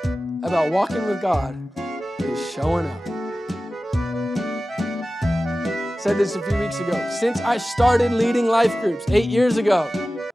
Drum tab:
HH |x-x-x-|x-x-x-|x-x-x-|x-x-x-|
SD |----o-|----o-|----o-|--o-o-|
BD |o-----|o-----|o-----|o-----|

HH |x-x-x-|x-x-x-|x-x-x-|x-x-x-|
SD |--o-o-|--o-o-|--o-o-|--o-o-|
BD |o-----|o-----|o-----|o-----|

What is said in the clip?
about walking with God is showing up. Said this a few weeks ago. Since I started leading life groups eight years ago,